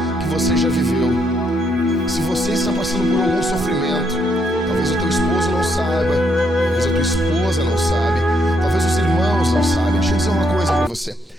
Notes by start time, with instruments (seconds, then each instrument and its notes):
Already playing: sub bass E2, ambient pad F#3 B3 E4 G#5, felt piano B3 E4 G#4, synth texture G#6
2.31 felt piano B3
3.13 sub bass E2, alto flute F#4
3.61 alto flute G#4
4.05 alto flute A4
4.97 alto flute G#4
5.86 alto flute B4
7.69 alto flute G#4
8.58 alto flute F#4
9.32 felt piano B5
9.56 felt piano D4
10.33 alto flute D4
10.67 felt piano F#5 D6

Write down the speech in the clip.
que você já viveu. Se você está passando por algum sofrimento, talvez o teu esposo não saiba, talvez a tua esposa não sabe, talvez os irmãos não sabem. Deixa eu dizer uma coisa para você.